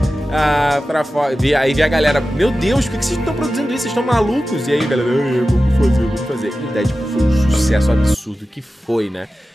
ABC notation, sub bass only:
X:1
M:4/4
L:1/16
Q:"Swing 16ths" 1/4=88
K:Gm
V:1 name="Sub bass" clef=bass
G,,,3 D,,, z6 G,,,6 | G,,,3 D,,, z12 | C,,3 G,,, z6 C,,6 |]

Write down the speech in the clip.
Ah, pra fora. Aí vi a galera, meu Deus, por que, vocês estão produzindo isso? Vocês estão malucos? E aí galera, vamos fazer, vamos fazer. E o Deadpool foi um sucesso absurdo que foi, né?